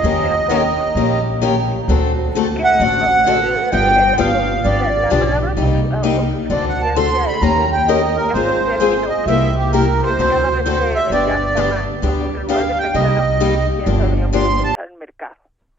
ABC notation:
X:1
M:4/4
L:1/8
Q:"Swing" 1/4=130
K:Cm
V:1 name="Accordion"
e4- e z3 | z3 ^f4- f | g2 f2 d3 z | z4 (3d ^f =a c' =b |
b g e B c3 e | =e G B c3 c e | d3 z3 f g | e3 z3 c' =a |]
V:2 name="Steel-string acoustic guitar"
[E,B,_DGB] z [E,B,DGB] z [E,B,DGB] z [E,B,DGB] z | [D,=A,C^F=A] z [D,A,CFA] z [D,A,CFA] z [D,A,CFA] z | [D,F,=B,DG] z [D,F,B,DG] z [D,F,B,DG] z [D,F,B,DG] z | [C,G,B,EG] z [C,G,B,EG] z [D,=A,C^F=A] z [D,A,CFA] z |
[E,B,_DGB] z [E,B,DGB] z [A,CFA] z [A,CFA] z | [C,G,B,=EG] z [C,G,B,EG] z [D,=A,C^F=A] z [D,A,CFA] z | [D,G,=B,DG] z [D,G,B,DG] z [D,G,B,DG] z [D,G,B,DG] z | [C,G,B,EG] z [C,G,B,EG] z [D,F,B,DG] z [D,F,B,DG] z |]
V:3 name="Upright bass" clef=bass
E,,4 B,,,4 | D,,4 =A,,,4 | G,,,2 G,,,2 A,,,2 =B,,,2 | C,,4 D,,4 |
E,,4 A,,,4 | C,,4 D,,4 | G,,,4 D,,4 | C,,4 G,,,4 |]